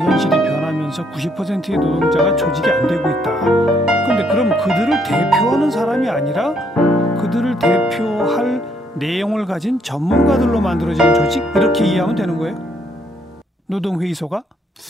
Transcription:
0.06 1.74 A2 medium
0.06 1.74 G3 soft
0.06 1.74 C4 medium
0.06 1.75 D#4 medium
0.11 0.36 G5 medium
0.32 0.50 D#5 medium
1.72 3.41 D2 medium
1.72 3.40 D3 soft
1.72 3.42 C4 soft
1.77 3.03 F#4 medium
2.01 2.30 A#4 medium
2.19 2.38 D5 medium
2.41 2.56 B4 medium
2.63 2.89 C5 medium
2.83 3.13 D#4 medium
3.04 3.22 F#4 medium
3.25 3.40 A4 medium
3.41 6.77 G2 medium
3.41 5.07 D3 soft
3.41 6.78 A#3 medium
3.41 6.78 F4 medium
3.46 3.72 A#4 medium
3.68 3.97 D5 medium
3.88 4.06 F5 loud
4.10 4.24 D#5 medium
4.30 4.56 D5 medium
4.51 4.81 D#5 medium
4.70 4.89 F5 medium
4.91 5.06 G5 medium
5.09 6.77 D3 soft
5.09 6.78 G3 soft
5.09 6.76 D4 soft
5.09 5.39 F5 medium
5.32 5.51 A#5 medium
5.51 5.77 G4 medium
5.73 6.02 A#4 soft
5.93 6.33 C5 medium
6.14 6.51 D5 medium
6.35 6.61 F5 medium
6.56 6.85 G5 medium
6.76 10.12 A#2 medium
6.76 10.13 F3 medium
6.76 10.13 G#3 medium
6.76 8.19 D4 medium
7.63 8.14 F4 medium
7.63 8.14 A#4 medium
7.63 8.14 D5 medium
7.63 8.14 F5 medium
8.19 8.65 D4 soft
8.19 8.64 G#4 soft
8.19 8.64 A#4 soft
8.19 8.64 D5 medium
10.11 13.42 D#2 medium
10.11 13.42 G3 medium
10.11 11.54 D4 medium
10.11 10.98 F4 medium
10.99 11.50 F4 medium
10.99 11.50 A#4 medium
10.99 11.50 D5 medium
10.99 11.50 F5 loud
11.55 12.00 D4 medium
11.55 12.00 G4 medium
11.55 12.00 A#4 medium
11.55 12.00 D5 medium
11.79 13.42 D#3 soft
11.79 13.42 F3 soft
11.79 13.42 D#4 soft

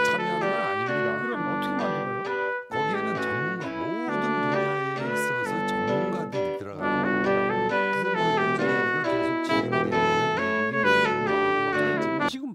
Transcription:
0.00 0.56 D2 medium
0.00 0.18 B4 loud
0.19 0.43 A4 medium
0.41 0.62 G3 medium
0.41 0.62 B3 medium
0.41 0.63 D4 medium
0.41 0.90 G4 medium
0.86 1.17 D2 medium
0.86 1.08 F#3 medium
0.86 1.08 A3 soft
0.86 1.09 D4 medium
0.86 1.36 F#4 medium
1.33 2.23 G1 medium
1.33 1.82 D4 medium
1.79 2.00 G3 soft
1.79 2.00 B3 soft
1.79 2.01 D4 medium
1.79 2.29 G4 medium
2.25 2.46 G3 medium
2.25 2.46 B3 soft
2.25 2.47 D4 medium
2.25 2.61 B4 medium
2.70 3.59 A1 medium
2.70 2.96 A4 medium
2.94 3.19 G4 medium
3.15 3.36 E3 medium
3.15 3.37 A3 soft
3.15 3.37 C#4 medium
3.15 3.56 F#4 medium
3.56 3.66 F#4 medium
3.61 3.82 E3 medium
3.61 3.82 A3 medium
3.61 3.83 C#4 medium
3.61 4.10 E4 medium
4.07 4.65 D2 medium
4.07 4.56 D4 medium
4.52 4.72 G3 medium
4.52 4.72 B3 medium
4.52 4.73 D4 medium
4.52 4.98 G4 medium
4.96 5.26 D2 medium
4.96 5.17 F#3 medium
4.96 5.17 A3 medium
4.96 5.18 D4 medium
4.96 5.47 B4 medium
5.42 6.31 G1 medium
5.46 6.35 A4 medium
5.87 6.08 G3 medium
5.87 6.08 B3 medium
5.87 6.09 D4 medium
6.32 6.54 G3 medium
6.32 6.54 B3 medium
6.32 6.55 D4 medium
6.79 7.67 G1 medium
6.79 7.05 B2 medium
6.79 7.06 D4 medium
7.04 7.27 D3 medium
7.04 7.27 F#4 medium
7.24 7.50 D3 medium
7.24 7.45 G3 medium
7.24 7.45 B3 medium
7.24 7.46 D4 medium
7.24 7.52 G4 medium
7.48 7.70 F#3 medium
7.48 7.70 A4 medium
7.69 7.90 G3 medium
7.69 8.01 G3 medium
7.69 7.90 B3 medium
7.69 7.90 D4 medium
7.69 8.01 B4 medium
8.04 8.17 G3 medium
8.04 8.16 B4 medium
8.14 9.01 E1 loud
8.14 8.38 E3 medium
8.14 8.39 A4 loud
8.38 8.58 E3 medium
8.38 8.58 G4 medium
8.59 9.04 B2 medium
8.59 8.79 G3 medium
8.59 8.79 B3 medium
8.59 8.80 E4 medium
8.59 9.06 F#4 loud
9.04 9.48 B2 medium
9.04 9.24 G3 medium
9.04 9.24 B3 medium
9.04 9.48 E4 medium
9.04 9.25 E4 medium
9.48 10.35 E1 loud
9.48 9.59 C#3 loud
9.48 9.59 E4 loud
9.72 9.81 E3 medium
9.72 9.82 G4 medium
9.92 10.40 E3 medium
9.92 10.12 A3 medium
9.92 10.13 C#4 medium
9.92 10.14 E4 medium
9.92 10.40 A4 loud
10.37 10.57 A3 medium
10.37 10.72 A3 medium
10.37 10.58 C#4 medium
10.37 10.58 E4 medium
10.37 10.71 C#5 medium
10.72 10.86 A3 medium
10.72 10.86 C#5 loud
10.82 11.42 D2 loud
10.82 11.09 G3 medium
10.82 11.07 B4 loud
11.05 11.32 F#3 medium
11.05 11.28 A4 loud
11.27 11.75 D3 medium
11.27 11.48 G3 medium
11.27 11.49 B3 medium
11.27 11.49 D4 medium
11.27 11.74 G4 loud
11.73 12.03 D2 loud
11.73 12.01 D3 medium
11.73 11.94 F#3 medium
11.73 11.95 A3 medium
11.73 11.95 D4 medium
11.73 11.99 F#4 medium
11.98 12.21 C3 medium
11.98 12.19 E4 medium
12.19 12.29 G1 medium
12.19 12.29 B2 medium
12.19 12.29 D4 loud

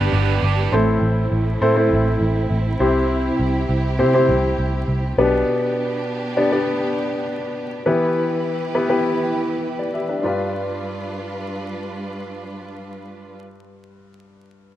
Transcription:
0.00 0.74 G2 medium
0.00 0.68 B3 medium
0.00 0.74 B3 medium
0.00 0.12 D4 soft
0.00 0.68 D4 medium
0.00 0.74 D4 medium
0.00 0.13 G4 medium
0.00 0.68 G4 medium
0.00 0.74 G4 medium
0.00 0.13 B4 medium
0.00 0.74 B4 medium
0.00 0.74 D5 loud
0.12 0.37 G1 medium
0.12 0.42 B3 medium
0.12 0.43 D4 medium
0.12 0.43 G4 medium
0.12 0.41 B4 medium
0.42 0.67 G1 loud
0.42 0.74 D4 medium
0.42 0.73 G4 medium
0.42 0.72 B4 medium
0.72 0.97 A1 medium
0.72 1.58 A2 medium
0.72 2.79 A3 medium
0.72 1.42 C4 medium
0.72 5.14 C4 medium
0.72 1.42 E4 medium
0.72 5.14 E4 medium
0.72 1.42 A4 medium
0.72 1.42 C5 medium
1.02 1.26 A1 medium
1.32 1.56 A1 medium
1.62 1.93 A2 medium
1.62 1.73 C4 medium
1.62 1.73 E4 medium
1.62 1.73 A4 medium
1.62 1.73 C5 medium
1.76 2.69 C4 medium
1.76 2.69 E4 medium
1.76 2.69 A4 medium
1.76 2.69 C5 medium
1.91 2.16 A1 medium
2.21 2.45 A1 medium
2.50 2.75 A1 medium
2.80 3.29 C2 medium
2.80 3.66 C3 medium
2.80 5.16 C3 medium
2.80 3.75 C4 medium
2.80 3.75 E4 medium
2.80 5.16 G4 medium
2.80 3.76 G4 medium
2.80 3.75 C5 medium
3.40 3.64 C2 medium
3.69 4.01 C2 medium
3.99 4.30 C3 medium
3.99 4.11 C4 medium
3.99 4.11 E4 medium
3.99 4.11 G4 medium
3.99 4.11 C5 medium
4.14 5.07 C4 medium
4.14 5.07 E4 medium
4.14 5.07 G4 medium
4.14 5.07 C5 medium
4.29 4.53 C2 medium
4.58 4.83 C2 medium
4.88 5.12 C2 medium
5.18 5.42 B1 medium
5.18 6.03 B2 medium
5.18 6.13 B3 medium
5.18 7.83 B3 medium
5.18 6.13 D4 medium
5.18 7.83 D4 medium
5.18 6.13 G4 medium
5.18 7.83 G4 medium
5.18 6.13 B4 medium
6.37 6.49 B3 medium
6.37 6.49 D4 medium
6.37 6.49 G4 medium
6.37 6.49 D5 medium
6.52 7.45 B3 medium
6.52 7.45 D4 medium
6.52 7.44 G4 medium
6.52 7.45 D5 medium
7.86 10.21 E3 medium
7.86 8.71 E3 medium
7.86 8.55 B3 medium
7.86 10.21 E4 medium
7.86 8.55 E4 medium
7.86 10.21 G4 medium
7.86 8.55 G4 medium
7.86 10.21 B4 medium
7.86 8.55 B4 medium
8.75 8.86 B3 medium
8.75 8.86 E4 medium
8.75 8.86 G4 medium
8.75 8.87 B4 medium
8.90 9.82 B3 medium
8.90 9.64 E4 medium
8.90 9.64 G4 medium
8.90 9.64 B4 medium
9.79 9.93 D5 soft
9.94 10.08 G4 soft
9.94 10.08 E5 soft
10.09 10.20 D4 soft
10.09 10.24 B4 soft
10.22 14.08 G2 medium
10.22 13.38 G3 medium
10.22 14.06 D4 medium
10.22 13.38 D4 soft
10.22 14.07 F4 medium
10.22 13.38 F4 soft
10.22 14.08 G4 medium
10.22 13.38 B4 medium
10.26 14.08 B4 medium

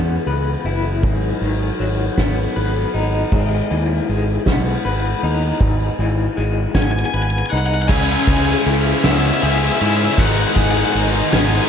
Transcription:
0.00 0.17 E2 medium
0.00 0.66 C#3 medium
0.00 1.02 E3 medium
0.00 1.79 G#3 medium
0.00 2.17 B3 medium
0.00 7.86 B3 soft
0.00 1.02 C#4 soft
0.00 7.86 G#4 medium
0.27 0.55 C#2 medium
0.27 2.56 B4 medium
0.27 ride medium
0.64 1.03 F#1 medium
0.64 1.04 E4 medium
0.64 ride medium
1.03 1.31 G#1 medium
1.03 3.32 G#2 medium
1.03 3.30 F#3 medium
1.03 7.86 D#4 soft
1.03 kick medium
1.03 ride medium
1.41 1.69 G#1 medium
1.41 3.33 D#3 medium
1.41 ride medium
1.79 2.08 G#1 medium
1.79 3.32 F#3 medium
1.79 ride medium
2.18 2.46 G#1 medium
2.18 4.46 B3 medium
2.18 kick medium
2.18 snare loud
2.18 ride medium
2.56 2.84 G#1 medium
2.56 4.85 B4 medium
2.56 ride medium
2.94 3.22 G#1 medium
2.94 3.74 D#4 medium
2.94 ride medium
3.32 3.60 G#1 medium
3.32 5.23 G#2 medium
3.32 7.86 G#3 medium
3.32 kick loud
3.32 crash medium
3.70 3.99 D#2 medium
3.70 5.99 E3 medium
3.70 ride medium
4.08 4.37 G#1 medium
4.08 6.00 G#3 medium
4.08 ride medium
4.46 4.74 B1 medium
4.46 6.37 B3 medium
4.46 kick medium
4.46 snare loud
4.46 ride medium
4.85 5.13 G#1 medium
4.85 6.75 B4 medium
4.85 ride medium
5.23 5.51 D#2 medium
5.23 7.14 D#4 medium
5.23 ride medium
5.61 5.88 G#1 medium
5.61 7.52 G#2 medium
5.61 kick loud
5.99 6.27 G#1 medium
5.99 7.89 E3 medium
6.37 6.65 G#1 medium
6.37 7.90 G#3 medium
6.75 7.03 G#1 medium
6.75 7.89 B3 medium
6.75 6.82 G#5 loud
6.75 kick medium
6.75 snare loud
6.82 6.90 G#5 medium
6.92 6.99 G#5 loud
6.99 7.05 G#5 medium
7.06 7.13 G#5 loud
7.14 7.41 G#1 medium
7.14 7.90 B4 medium
7.14 7.22 G#5 medium
7.22 7.30 G#5 loud
7.30 7.38 G#5 medium
7.39 7.45 G#5 loud
7.46 7.50 G#5 medium
7.50 7.89 C2 medium
7.50 7.90 D#4 medium
7.50 7.58 F#5 medium
7.58 7.66 F#5 medium
7.66 7.74 F#5 medium
7.74 7.82 F#5 medium
7.82 7.88 F#5 medium
7.88 8.15 C#2 loud
7.88 9.02 C#3 medium
7.88 9.80 C#3 medium
7.88 9.04 G#3 medium
7.88 9.04 C#4 medium
7.88 9.04 E4 loud
7.88 11.69 G#4 medium
7.88 10.16 C#5 medium
7.88 10.15 E5 medium
7.88 7.96 G#5 medium
7.88 11.69 B5 medium
7.88 kick loud
7.88 crash loud
7.96 8.04 G#5 medium
8.04 8.12 G#5 medium
8.13 8.19 G#5 medium
8.20 8.28 G#5 medium
8.27 8.54 C#2 medium
8.27 9.42 G#4 medium
8.27 8.37 G#5 medium
8.27 kick medium
8.27 ride medium
8.37 8.44 G#5 medium
8.45 8.53 G#5 medium
8.54 8.62 G#5 medium
8.66 8.92 C#2 medium
8.66 9.79 E4 medium
8.66 ride medium
9.03 9.30 C#2 medium
9.03 9.40 C#3 medium
9.03 9.42 G#3 loud
9.03 11.32 B3 medium
9.03 9.41 C#4 loud
9.03 9.42 E4 medium
9.03 9.12 E5 medium
9.03 snare loud
9.03 ride loud
9.12 9.18 E5 medium
9.18 9.26 E5 medium
9.27 9.33 E5 medium
9.34 9.41 E5 medium
9.41 9.69 C#2 medium
9.41 9.79 C#3 medium
9.41 9.80 G#3 medium
9.41 9.80 C#4 medium
9.41 9.80 E4 medium
9.41 10.56 G#4 medium
9.41 9.50 E5 medium
9.41 ride medium
9.50 9.57 E5 medium
9.58 9.64 E5 medium
9.65 9.72 E5 medium
9.72 9.80 E5 medium
9.80 10.07 G#2 medium
9.80 10.16 C#3 medium
9.80 10.18 G#3 medium
9.80 10.16 C#4 loud
9.80 10.18 E4 medium
9.80 10.17 E4 medium
9.80 9.89 E5 medium
9.80 ride medium
9.89 9.96 E5 medium
9.97 10.04 E5 medium
10.05 10.13 E5 medium
10.13 10.21 E5 medium
10.17 10.44 G#1 loud
10.17 11.33 G#2 medium
10.17 11.69 G#2 medium
10.17 11.32 D#3 medium
10.17 11.34 G#3 loud
10.17 11.34 B3 loud
10.17 11.35 D#4 loud
10.17 11.69 D#5 medium
10.17 10.25 F#5 loud
10.17 11.69 F#5 medium
10.17 kick loud
10.17 ride loud
10.26 10.33 F#5 medium
10.34 10.41 F#5 medium
10.42 10.48 F#5 medium
10.48 10.55 F#5 loud
10.55 10.82 G#1 medium
10.55 11.69 G#4 medium
10.55 10.63 F#5 medium
10.55 kick medium
10.55 ride medium
10.64 10.70 F#5 medium
10.71 10.77 F#5 medium
10.78 10.85 F#5 medium
10.85 10.92 F#5 medium
10.92 11.21 G#1 medium
10.92 11.69 D#4 medium
10.92 11.00 F#5 medium
10.92 ride medium
11.33 11.59 G#1 medium
11.33 11.69 G#2 loud
11.33 11.69 D#3 medium
11.33 11.69 G#3 loud
11.33 11.69 B3 medium
11.33 11.69 B3 loud
11.33 11.69 D#4 loud
11.33 11.40 G#5 loud
11.33 snare loud
11.33 ride loud
11.41 11.49 G#5 medium
11.50 11.56 G#5 loud
11.56 11.64 G#5 medium
11.65 11.69 G#5 loud

